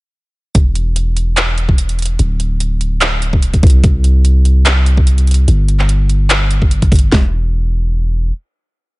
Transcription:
0.55 2.17 E1 medium
0.55 kick loud
0.55 closed hi-hat medium
0.75 closed hi-hat medium
0.96 closed hi-hat medium
1.17 closed hi-hat medium
1.37 clap loud
1.37 closed hi-hat medium
1.58 closed hi-hat medium
1.69 kick medium
1.78 closed hi-hat medium
1.89 closed hi-hat medium
1.99 closed hi-hat medium
2.02 closed hi-hat medium
2.06 closed hi-hat medium
2.19 3.61 D1 medium
2.19 closed hi-hat medium
2.40 closed hi-hat medium
2.60 closed hi-hat medium
2.81 closed hi-hat medium
3.01 clap loud
3.01 closed hi-hat medium
3.22 closed hi-hat medium
3.33 kick medium
3.42 closed hi-hat medium
3.54 kick medium
3.54 closed hi-hat medium
3.63 5.46 C2 medium
3.63 kick loud
3.63 closed hi-hat soft
3.67 closed hi-hat medium
3.70 closed hi-hat medium
3.84 kick loud
3.84 closed hi-hat medium
4.04 closed hi-hat medium
4.25 closed hi-hat medium
4.45 closed hi-hat medium
4.66 clap loud
4.66 closed hi-hat medium
4.86 closed hi-hat medium
4.97 kick medium
5.07 closed hi-hat medium
5.18 closed hi-hat medium
5.27 closed hi-hat soft
5.31 closed hi-hat medium
5.34 closed hi-hat medium
5.48 7.10 G1 medium
5.48 closed hi-hat medium
5.68 closed hi-hat medium
5.79 clap soft
5.89 closed hi-hat medium
6.09 closed hi-hat medium
6.30 clap loud
6.30 closed hi-hat medium
6.51 closed hi-hat medium
6.62 kick medium
6.71 closed hi-hat medium
6.82 kick medium
6.82 closed hi-hat medium
6.92 kick loud
6.92 closed hi-hat medium
6.92 open hi-hat medium
6.99 closed hi-hat medium
7.12 8.32 E1 medium
7.12 kick loud
7.12 snare loud

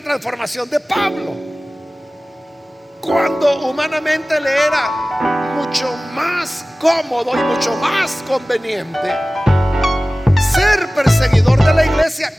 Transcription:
0.95 3.05 F#3 medium
0.95 3.05 C#4 medium
0.95 3.06 E4 medium
0.95 3.07 A4 medium
1.00 3.07 F#5 medium
3.08 5.17 F#3 medium
3.08 5.18 C#4 medium
3.08 5.18 E4 medium
3.08 5.19 A4 medium
3.13 5.20 C#5 medium
4.43 4.57 F#6 medium
4.57 4.69 C#6 medium
4.57 4.69 E6 medium
4.69 4.83 B5 medium
4.84 4.96 A5 medium
4.84 4.95 C#6 medium
4.96 5.10 B5 medium
5.11 5.23 F#5 medium
5.11 5.36 A5 medium
5.20 7.30 E3 medium
5.20 7.30 B3 medium
5.20 7.31 D4 medium
5.20 7.31 G4 medium
5.25 7.32 F#5 medium
7.32 9.16 E3 medium
7.32 9.16 B3 medium
7.32 9.17 D4 medium
7.32 9.18 G4 medium
7.37 8.92 C#5 medium
8.94 9.08 D5 medium
8.94 9.08 F#5 medium
9.09 9.34 E5 medium
9.09 9.34 G5 medium
9.35 9.61 G5 medium
9.35 9.60 B5 medium
9.46 10.23 F#1 loud
9.46 9.68 F#3 medium
9.46 9.69 C#4 medium
9.46 9.69 E4 medium
9.46 9.69 A4 medium
9.46 9.70 F#5 loud
9.73 10.59 F#3 medium
9.73 10.59 C#4 medium
9.73 10.59 E4 medium
9.73 10.60 A4 medium
9.73 9.81 F5 medium
9.81 10.63 F#5 medium
9.81 10.38 C#6 loud
10.27 10.72 F#1 loud
10.37 10.54 A5 medium
10.54 11.09 F#5 loud
11.06 11.29 A1 loud
11.06 11.59 E5 loud
11.33 11.46 F#1 loud
11.48 11.58 A1 medium
11.58 12.04 F#1 loud
11.58 11.81 F#3 medium
11.58 11.81 C#4 medium
11.58 11.81 E4 medium
11.58 11.82 A4 medium
11.58 12.04 E5 medium
11.58 11.82 F#5 medium
11.85 12.04 F#3 medium
11.85 12.04 C#4 medium
11.85 12.04 E4 medium
11.85 12.04 A4 medium
11.85 11.94 B4 medium
11.94 12.04 C#5 medium

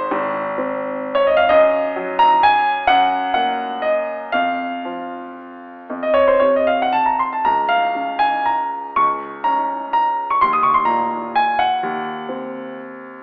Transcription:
0.00 0.66 G#2 medium
0.00 1.15 C5 loud
0.11 1.46 G#1 medium
0.58 1.50 C4 medium
1.15 1.26 C#5 medium
1.27 1.38 D#5 medium
1.37 1.49 F5 medium
1.49 2.84 F#2 medium
1.49 2.19 D#5 loud
1.96 3.42 F#3 soft
2.19 2.42 A#5 loud
2.43 2.88 G#5 loud
2.87 4.28 F#2 medium
2.87 3.32 F#5 loud
3.34 4.33 A#3 soft
3.34 3.82 F#5 medium
3.82 4.32 D#5 medium
4.32 5.85 F2 medium
4.32 6.01 F5 medium
4.85 5.89 F3 soft
5.90 7.42 F2 soft
6.03 6.15 D#5 medium
6.14 6.27 C#5 medium
6.28 6.40 C5 medium
6.40 7.46 C3 soft
6.40 6.53 C#5 medium
6.56 6.68 D#5 medium
6.67 6.80 F5 medium
6.82 6.94 F#5 medium
6.93 7.06 A5 medium
7.06 7.19 A#5 medium
7.19 7.33 C6 medium
7.33 7.45 A5 medium
7.45 8.93 C#2 soft
7.45 7.70 A#5 medium
7.69 8.20 F5 medium
7.95 9.54 C#3 soft
8.19 8.45 G#5 medium
8.46 8.96 A#5 medium
8.96 10.37 C#2 soft
8.96 9.45 C#6 medium
9.44 10.42 C#4 soft
9.44 9.92 A#5 medium
9.93 10.30 A#5 medium
10.30 10.42 C#6 medium
10.41 11.79 D#2 soft
10.41 10.53 C6 medium
10.53 10.64 D#6 medium
10.63 10.75 C#6 medium
10.74 10.87 C6 medium
10.85 12.37 A#2 soft
10.85 11.35 A#5 medium
11.36 11.60 G#5 medium
11.59 12.76 F#5 medium
11.83 13.18 D#2 medium
12.29 13.22 C4 soft

